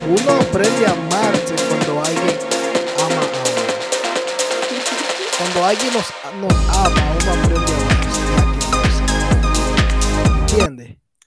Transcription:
Already playing: A#1 C#3 F3 A#3 F4, riser
0.17 snare, open hi-hat, shaker
0.28 A#1 C#3 F3 A#3 C#4 F4 A#4 C#5, shaker
0.40 C5, kick, snare, shaker
0.53 shaker
0.63 A#1 C#3 F3 A#3 C#4 F4 A#4 C5 F5, snare, open hi-hat, shaker
0.76 shaker
0.87 A#1 C#3 F3 A#3 C#4 F4 A#4 C#5, kick, snare, shaker
1.11 snare, open hi-hat, shaker
1.22 A#1 C#3 F3 A#3 C#4 F4 A#4 C#5, shaker
1.34 C5, kick, snare, shaker
1.57 A#1 C#3 F3 A#3 C#4 F4 A#4 C5 F5, snare, open hi-hat, shaker
1.70 shaker
1.81 A#1 C#3 F3 A#3 C#4 F4 A#4 C#5, kick, snare, shaker
2.04 snare, open hi-hat, shaker
2.16 A#1 C#3 F3 A#3 C#4 F4 A#4 C#5, shaker
2.28 C5, kick, snare, shaker
2.40 shaker
2.51 A#1 C#3 F3 A#3 C#4 F4 A#4 C5 F5, snare, open hi-hat, shaker
2.64 shaker
2.74 C2 C3 D#3 F3 G3 A#3 C4 D#4 F4 A#4 C5, kick, snare, shaker
2.87 snare
2.98 C5, snare, open hi-hat, shaker
3.09 C2 C3 F3 A#3 C4 F4 A#4 C5, snare, shaker
3.21 C2 C3 F3 A#3 C4 F4 A#4 C5, kick, snare, shaker
3.33 snare
3.45 C5, snare, open hi-hat, shaker
3.56 C2 C3 F3 A#3 C4 F4 A#4 C5, snare, shaker
3.68 C2 C3 F3 A#3 C4 F4 C5, kick, snare, shaker
3.80 snare
3.92 C5, snare, open hi-hat, shaker
4.03 C2 C3 F3 A#3 C4 F4 A#4 C5, snare, shaker
4.15 C2 C3 F3 A#3 C4 F4 A#4 C5, kick, snare, shaker
4.27 snare, shaker
4.39 C5, snare, open hi-hat, shaker
4.50 C2 C3 F3 A#3 C4 F4 A#4 C5, snare, shaker
4.62 C2 C3 F3 A#3 C4 F4 C5, kick, snare, shaker
4.68 snare
4.74 snare
4.80 snare
4.85 C2 C3 F3 A#3 C4 F4 A#4 C5, snare, open hi-hat, shaker
4.92 snare
4.97 snare, shaker
5.03 snare
5.09 C2 C3 F3 A#3 C4 F4 A#4 C5, kick, snare, shaker
5.15 snare
5.21 snare
5.27 snare
5.32 C2 C3 F3 A#3 C4 F4 A#4 C5, snare, open hi-hat, shaker
5.38 snare
5.44 snare, shaker
5.50 snare
5.55 C2 C3 F3 A#3 C4 F4 A#4 C5, kick, snare, shaker
5.62 snare
5.68 snare, shaker
5.74 snare
5.79 C2 C3 F3 A#3 C4 F4 A#4 C5, snare, open hi-hat, shaker
5.85 snare
5.91 snare, shaker
5.97 snare
6.50 G#1 C3 D#3 G#3 C4 D#4 G#4 C5 D#5 D#6, kick, crash, impact, shaker
6.73 open hi-hat, shaker
6.85 G#1 C4 D#4 G#4 C5 D#5 D#6, shaker
6.97 kick, clap, shaker
7.20 G#1 C4 D#4 G#4 C5 G#5 G#6, finger snap, open hi-hat, shaker
7.32 shaker
7.44 kick, shaker
7.55 G#1 C4 D#4 G#4 C5 D#5 D#6
7.67 open hi-hat, shaker
7.79 shaker
7.90 G#1 C4 D#4 G#4 C5 D#5 D#6, kick, clap, shaker
8.02 finger snap, shaker
8.14 open hi-hat, shaker
8.26 shaker
8.37 G#1 C4 D#4 G#4 C5 D#6, kick, shaker
8.61 open hi-hat, shaker
8.72 G#1 C4 D#4 G#4 C5 D#5 D#6, shaker
8.84 kick, clap, shaker
9.08 G#1 C4 D#4 G#4 C5 G#5 G#6, open hi-hat, shaker
9.20 shaker
9.31 kick, shaker
9.43 G#1 C4 D#4 G#4 C5 D#5 D#6
9.55 open hi-hat, shaker
9.67 shaker
9.78 G#1 D#6, kick, clap, shaker
9.90 finger snap, shaker
10.01 open hi-hat, shaker
10.14 shaker
10.25 D#2 G3 A#3 G4 D#6, kick, shaker
10.48 open hi-hat, shaker
10.60 D#2 A#3 D#4 G4 A#4 D#5 D#6, shaker

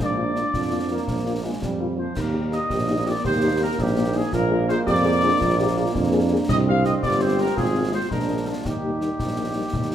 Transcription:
0.00 A#1 F3 A#3 D4 D5, concert bass drum, snare
0.18 A#3 F4
0.36 A#3 F4, snare
0.54 F2 F3, concert bass drum, snare
0.73 A#3 F4
0.91 A#3 F4
1.08 A#1, concert bass drum, snare
1.26 A#3 F4
1.44 G#3 A#3 F4
1.62 F2 G3, concert bass drum, snare
1.81 A#3 F4
1.98 F3 A#3 F4 C5
2.15 D#2 G3 A#3 D#4 A#4, concert bass drum, snare, crash
2.34 A#3 D#4 G4
2.52 A#3 D#4 G4 D#5, snare
2.70 A#1 G4, concert bass drum, snare
2.88 A#3 D#4 G4
3.06 A#3 D#4 F4 G4 D5
3.24 D#2 G4 C5, concert bass drum, snare
3.43 A#3 D#4 G4
3.60 A#3 D#4 G4 A#4
3.78 A#1 D#4 G4, concert bass drum, snare
3.97 A#3 D#4 G4
4.15 A#3 D#4 G4 G#4
4.32 A#1 G#3 A#3 F4 A#4, concert bass drum, snare
4.51 A#3 F4 G#4
4.69 A#3 F4 G#4 C5, snare
4.86 F2 G4 D5, concert bass drum, snare
5.05 A#3 F4 G#4
5.23 A#3 D4 F4 G#4
5.40 A#1 F4, concert bass drum, snare
5.59 A#3 F4 G4 G#4
5.77 A#3 F4 G#4
5.95 F2 D4, concert bass drum, snare
6.13 A#3 F4 G#4
6.31 A#3 F4 G#4
6.49 C2 G3 C4 D#5, concert bass drum, snare, crash
6.67 G3 C4 G4 F5
6.84 G3 C4 G4 D#5, snare
7.03 G1 G4 D5, concert bass drum, snare
7.20 G3 C4 G4 C5
7.39 G3 C4 G4 A#4
7.57 G#1 F3 F4 G#4, concert bass drum, snare
7.74 G#3 C4 F4
7.92 G#3 C4 F4 C5
8.10 A#1 G#3 D4 A#4, concert bass drum, snare
8.29 G#3 A#3 D4
8.46 G#3 A#3 D4 F4
8.65 D#2 G3 D#4 G4, concert bass drum, snare
8.84 G3 A#3 D#4
9.01 G3 A#3 D#4, snare
9.19 A#1, concert bass drum, snare
9.37 G3 A#3 D#4
9.55 G3 A#3 D#4
9.73 D#2, concert bass drum, snare
9.91 G3 A#3 D#4

